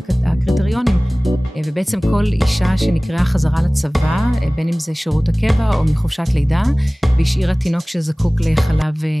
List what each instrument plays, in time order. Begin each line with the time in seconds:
0.10 fingered electric bass B1, closed hi-hat
0.33 tonewheel organ B2
0.48 fingered electric bass C#2, tonewheel organ F#3 B3 D4, closed hi-hat
0.72 tonewheel organ B2, closed hi-hat
0.87 fingered electric bass B1, kick, cross-stick, closed hi-hat
1.10 tonewheel organ B2, closed hi-hat
1.25 tonewheel organ F#3 B3 D4, closed hi-hat
1.64 closed hi-hat
1.88 tonewheel organ A2
2.02 fingered electric bass A1, tonewheel organ E3 A3 C#4, closed hi-hat
2.26 closed hi-hat
2.41 fingered electric bass A1, kick, cross-stick, closed hi-hat
2.64 tonewheel organ A2, cross-stick, closed hi-hat
2.80 tonewheel organ E3 A3 C#4, closed hi-hat
3.03 tonewheel organ A2, closed hi-hat
3.18 fingered electric bass B1, closed hi-hat
3.43 tonewheel organ B2
3.56 fingered electric bass C#2, closed hi-hat
3.80 closed hi-hat
3.95 fingered electric bass B1, kick, cross-stick, closed hi-hat
4.18 closed hi-hat
4.33 closed hi-hat
4.72 closed hi-hat
5.11 fingered electric bass A1, closed hi-hat
5.34 closed hi-hat
5.49 fingered electric bass A1, kick, cross-stick, closed hi-hat
5.72 cross-stick, closed hi-hat
5.87 closed hi-hat
6.11 closed hi-hat
6.25 fingered electric bass B1, closed hi-hat, cabasa
6.64 fingered electric bass C#2, closed hi-hat, cabasa
6.87 closed hi-hat, cabasa
7.03 fingered electric bass B1, kick, cross-stick, closed hi-hat
7.25 closed hi-hat, cabasa
7.41 closed hi-hat
7.65 cabasa
7.80 closed hi-hat, cabasa
8.19 fingered electric bass A1, closed hi-hat, cabasa
8.42 closed hi-hat, cabasa
8.57 fingered electric bass A1, kick, cross-stick, closed hi-hat